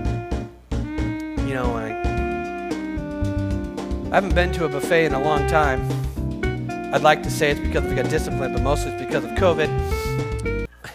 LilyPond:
<<
  \new Staff \with { instrumentName = "Alto saxophone" } { \time 4/4 \key ees \dorian \tempo 4 = 113 f'4 r8 ees'4 des'4 f'8~ | f'4 ees'8 d'2 r8 | ges'4. g'2 r8 | fis'8 f'4 dis'4 fis'4 f'8~ |
f'4 ees'16 f'16 g'4 a'4 bes'8 | }
  \new Staff \with { instrumentName = "Tine electric piano" } { \time 4/4 \key ees \dorian <aes bes des'>16 r16 <aes bes des'>16 r8 <aes bes des'>16 r16 <aes bes des'>16 r8 <aes bes des'>16 r16 <aes bes des'>16 r8 <aes bes des'>16 | <g c' d' f'>4 <g c' d' g'>4. <g c' d' f'>8 <g c' d' f'>8 <g c' d' g'>8 | r4 <aes ces' ees' fes'>8 <aes ces' ees' fes'>8 r4. <g bes d' e'>8 | <fis ais cis' dis'>4 <fis ais cis' f'>4. <fis ais cis' fis'>8 <fis ais cis' f'>8 <fis ais cis' f'>8 |
r4 <a bes des' f'>8 <a bes des' f'>8 r4. <g bes d' e'>8 | }
  \new Staff \with { instrumentName = "Upright bass" } { \clef bass \time 4/4 \key ees \dorian bes,,16 r16 bes,,16 r8 bes,,16 r16 bes,,16 r8 bes,,16 r16 bes,,16 r8 bes,,16 | ees,8 r4 ees16 r16 g,16 g,8 ees8 r16 ees,16 r16 | des,8 r4 des16 r16 c,16 e,8 c8 r16 c,16 r16 | b,,8 r4 b,16 r16 dis,16 dis,8 b,8 r16 b,,16 r16 |
g,,8 r4 g,16 r16 c,16 e,8 c16 a,,8 g,,8 | }
  \new DrumStaff \with { instrumentName = "Drums" } \drummode { \time 4/4 <bd sn>8 <bd sn>8 r16 <bd sn>8 <bd sn>16 r8 <bd sn>8 <bd sn>8. <bd sn>16 | <cymc bd>16 cymr16 hhp16 cymr16 <hhp cymr sn>16 cymr16 hhp16 cymr16 <hhp cymr>16 cymr16 <hhp bd>16 cymr16 <hhp cymr sn>16 <bd cymr>16 hhp16 <cymr sn>16 | <hhp bd cymr>16 cymr16 hhp16 <cymr sn>16 <hhp cymr sn>16 <cymr sn>16 hhp16 <cymr sn>16 <hhp cymr>16 cymr16 <hhp bd>16 cymr16 <hhp cymr sn>16 <bd cymr>16 hhp16 cymr16 | <hhp bd cymr>16 cymr16 hhp16 cymr16 <hhp cymr sn>16 cymr16 hhp16 cymr16 <hhp cymr>16 cymr16 <hhp bd>16 cymr16 <hhp cymr sn>16 <bd cymr>16 hhp16 cymr16 |
<hhp bd cymr>16 cymr16 hhp16 cymr16 <hhp cymr sn>16 <cymr sn>16 hhp16 <cymr sn>16 <hhp cymr>16 cymr16 <hhp bd>16 cymr16 <hhp cymr sn>16 <bd cymr>16 hhp16 cymr16 | }
>>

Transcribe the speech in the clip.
You know, I, I haven't been to a buffet in a long time. I'd like to say it's because we got discipline, but mostly it's because of COVID.